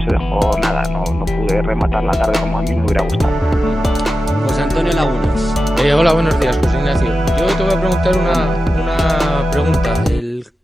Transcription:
0.00 clean electric guitar E3
0.10 808-style bass G1, kick
0.20 clean electric guitar B3
0.42 808-style bass D1, clean electric guitar E5, kick, closed hi-hat
0.52 closed hi-hat
0.63 clean electric guitar E3, snare, clap
0.85 closed hi-hat
1.06 808-style bass E2, clean electric guitar E3, closed hi-hat
1.17 808-style bass D1
1.27 808-style bass E1, clean electric guitar G4, closed hi-hat
1.49 clean electric guitar E3, closed hi-hat
1.70 clean electric guitar E3
1.81 808-style bass E1, kick
1.92 clean electric guitar B3
2.02 808-style bass G1
2.13 808-style bass E1, clean electric guitar E5, kick, snare, closed hi-hat
2.24 closed hi-hat
2.35 clean electric guitar E3, snare, clap, closed hi-hat
2.67 808-style bass E2, closed hi-hat
2.77 clean electric guitar E3
2.88 808-style bass E1, kick, closed hi-hat
2.99 clean electric guitar G4, cross-stick, closed hi-hat
3.10 808-style bass B2, closed hi-hat
3.20 808-style bass D1, clean electric guitar D3, accordion F#3 A3 D4 A4, kick, closed hi-hat
3.42 808-style bass D2, clean electric guitar D3
3.52 808-style bass D1, kick
3.63 clean electric guitar A3
3.74 808-style bass C1
3.85 808-style bass D1, clean electric guitar D5, kick, closed hi-hat
3.95 closed hi-hat
4.06 clean electric guitar D3, snare, clap
4.27 808-style bass A2, closed hi-hat
4.49 808-style bass D1, clean electric guitar D3, closed hi-hat
4.70 808-style bass D1, clean electric guitar F#4, closed hi-hat
4.91 clean electric guitar D3, closed hi-hat
5.03 cross-stick
5.13 clean electric guitar D3
5.24 808-style bass D1, kick
5.35 clean electric guitar A3
5.56 808-style bass F#1, clean electric guitar D5, closed hi-hat
5.67 closed hi-hat
5.77 clean electric guitar D3, snare, clap, closed hi-hat
5.99 808-style bass C1
6.10 closed hi-hat
6.15 808-style bass F#1
6.20 clean electric guitar D3
6.31 808-style bass D1, kick, closed hi-hat
6.42 clean electric guitar F#4, cross-stick, closed hi-hat
6.52 808-style bass D2, closed hi-hat
6.63 808-style bass E1, clean electric guitar E3, accordion G3 B3 E4 B4, kick, closed hi-hat
6.84 808-style bass E1, clean electric guitar E3
6.95 808-style bass G1, kick
7.06 clean electric guitar B3
7.27 808-style bass D1, clean electric guitar E5, kick, closed hi-hat
7.38 closed hi-hat
7.49 clean electric guitar E3, snare, clap
7.70 closed hi-hat
7.92 808-style bass E2, clean electric guitar E3, closed hi-hat
8.02 808-style bass D1
8.13 808-style bass E1, clean electric guitar G4, closed hi-hat
8.35 clean electric guitar E3, closed hi-hat
8.56 clean electric guitar E3
8.67 808-style bass E1, kick
8.78 clean electric guitar B3
8.88 808-style bass G1
8.99 808-style bass E1, clean electric guitar E5, kick, snare, closed hi-hat
9.10 closed hi-hat
9.20 clean electric guitar E3, snare, clap, closed hi-hat
9.53 808-style bass E2, closed hi-hat
9.63 clean electric guitar E3
9.74 808-style bass E1, kick, closed hi-hat
9.85 clean electric guitar G4, cross-stick, closed hi-hat
9.95 808-style bass B2, closed hi-hat
10.06 808-style bass D1, clean electric guitar D3, kick, closed hi-hat

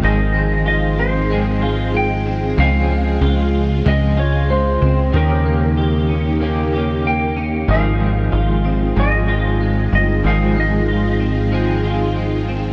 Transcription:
Already playing: string machine D#3 G#3 G#4, clean electric guitar G#3 C4 F4
0.01 analog synth bass G#1, clean electric guitar G#2 D#3 F3 G#3 C4, string machine D#4, electric slide guitar D#5
0.05 clean electric guitar G#4
0.34 clean electric guitar G#3
0.66 clean electric guitar F4, electric slide guitar D#5
0.99 clean electric guitar C4, electric slide guitar C5
1.29 clean electric guitar F3 G#3 C4 G#4
1.61 clean electric guitar F3 G#3 C4 F4 G#4
1.94 clean electric guitar G#3, electric slide guitar G5
2.26 clean electric guitar C4
2.56 analog synth bass C#2, clean electric guitar C#3 F3 G#3 C4, string machine C#3 F4, electric slide guitar F5
2.61 clean electric guitar G#4
2.89 clean electric guitar G#3
3.21 analog synth bass C#2, clean electric guitar F4
3.84 analog synth bass C#2, clean electric guitar F3 G#3 C4 G#4, electric slide guitar D#5
4.17 clean electric guitar G#3 F4 G#4, electric slide guitar C#5
4.49 clean electric guitar G#3, electric slide guitar C5
4.82 analog synth bass C#2, clean electric guitar C4
5.12 analog synth bass D#2, clean electric guitar D#3 A#3 C#4, string machine A#3 D#4 G4, electric slide guitar A#4
5.17 clean electric guitar G4
5.45 clean electric guitar A#3
5.77 clean electric guitar G4
6.09 clean electric guitar C#4
6.40 clean electric guitar D#3 A#3 C#4 G4
6.72 clean electric guitar A#3 C#4 G4
7.05 clean electric guitar A#3, electric slide guitar G5
7.37 clean electric guitar C#4
7.67 analog synth bass G#1, clean electric guitar G#2 D#3 F3 G#3 C4, string machine D#3 D#4 F4 G#4, electric slide guitar F5
7.72 clean electric guitar G#4
8.00 clean electric guitar G#3
8.32 analog synth bass G#1, clean electric guitar F4
8.65 clean electric guitar C4
8.96 analog synth bass G#1, clean electric guitar F3 G#3 C4 G#4, electric slide guitar D#5
9.28 clean electric guitar F3 G#3 C4 F4 G#4
9.61 clean electric guitar G#3
9.92 analog synth bass G1, clean electric guitar C4, electric slide guitar D#5
10.23 analog synth bass G#1, clean electric guitar G#2 D#3 F3 G#3, electric slide guitar F5
10.27 clean electric guitar C4 G#4
10.56 clean electric guitar G#3, electric slide guitar D#5
10.88 clean electric guitar F4
11.20 clean electric guitar C4
11.52 clean electric guitar F3 G#3 C4 G#4
11.83 clean electric guitar F3 G#3 C4 F4 G#4
12.16 clean electric guitar G#3
12.48 clean electric guitar C4

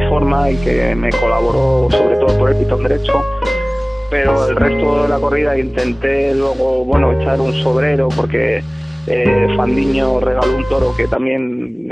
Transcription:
Already playing: upright bass F1, hollow-body jazz guitar F3 D#4 G#4
1.11 hollow-body jazz guitar C5, brush sweep, snare, hi-hat pedal
1.50 upright bass C2
1.89 upright bass D#2, hollow-body jazz guitar C5, snare
1.93 hollow-body jazz guitar G#4 D#5
2.27 upright bass G#1, hollow-body jazz guitar D#4 G#4, brush sweep, snare
3.09 hollow-body jazz guitar C#5
3.42 hollow-body jazz guitar B4, brush sweep, snare, hi-hat pedal
3.47 hollow-body jazz guitar C5
4.25 upright bass G#1, hollow-body jazz guitar C#4 F4
4.29 hollow-body jazz guitar A#4
4.59 upright bass A#1, hollow-body jazz guitar A#3 C#4, brush sweep
4.64 hollow-body jazz guitar G#4 C5
5.78 brush sweep, snare, hi-hat pedal
6.92 upright bass D#2, hollow-body jazz guitar D#3 C#4 G4 A#4, brush sweep
8.10 brush sweep, snare, hi-hat pedal
9.25 upright bass G#1, hollow-body jazz guitar G#3 G4 A#4, brush sweep
10.41 hollow-body jazz guitar C5, brush sweep, snare, hi-hat pedal
10.79 upright bass A#1

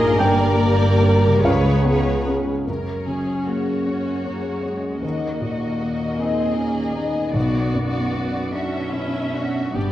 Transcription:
Already playing: double bass section A#1, harp A#2 D#4 A#5, cello section A#2, felt piano A#2 A#3 D#4 F4 G#5, viola section A#3 F4, violin section G#4 A#4 D#5
0.00 harp G2
0.05 harp A#3
0.09 harp D4
0.18 double bass section G1, cello section G2, felt piano G2 G5, viola section G4, violin section A#4 D5
0.61 felt piano A#3
1.03 felt piano D4 A#4
1.25 harp C#3
1.30 harp B3
1.34 harp C#4
1.39 harp G#4
1.43 double bass section C#2, felt piano C#2 F5, cello section C#3, viola section G#3 G#4, violin section B4 C#5
1.84 felt piano B3
2.27 felt piano C#4 G#4
2.66 double bass section F#1, harp F#2, cello section F#2, felt piano F#2, viola section C#4, violin section A#4 C#5
3.06 felt piano C#3, harp A#3, violin section G#4
3.46 felt piano A#3, violin section F#4, harp G#4
3.86 felt piano C#4, viola section C#4, harp A#4
4.25 viola section A#3, felt piano C#4, harp G#4
4.63 viola section G#3, harp A#3, felt piano C#4
5.02 cello section D#2, felt piano D#2, double bass section D#2, harp D#3, viola section A#3, violin section F#4 D#5
5.41 felt piano A#2, harp D#4
5.80 felt piano A#3, harp A#4
6.17 viola section C4, felt piano D#4, violin section G#4, harp D#5
6.56 viola section A#3, felt piano C#4, harp A#4
6.95 viola section B3, harp D#4, felt piano D#4
7.33 felt piano B1, double bass section B1, harp B2, cello section B2, violin section F#4 D5
7.73 felt piano F#2, harp B3
8.13 felt piano B3, harp F#4
8.52 viola section C#4, felt piano D4, violin section F#4 E5, harp B4
8.92 felt piano C#4, violin section E4, harp F#4
9.33 harp B3, felt piano D4, violin section F#4
9.74 double bass section G1, felt piano G2, harp G2, cello section G2, viola section B3, violin section G4 D5

